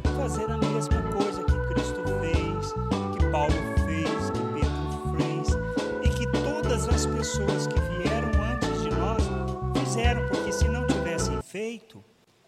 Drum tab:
CC |--------|--------|x-------|--------|
HH |xxxxxxxx|xxxxxxxx|-xxxxxxx|xxxxxxxx|
SD |o-o-o-o-|o-o-o-oo|o-o-o-o-|o-o-o-o-|
BD |o--o-o--|o--ooo--|o--o-o--|o--o-o--|

CC |--------|
HH |xxxxxxxx|
SD |o-o-o-o-|
BD |o--o-o--|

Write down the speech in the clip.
fazer a mesma coisa que Cristo fez, que Paulo fez, que Pedro fez, e que todas as pessoas que vieram antes de nós fizeram, porque se não tivessem feito,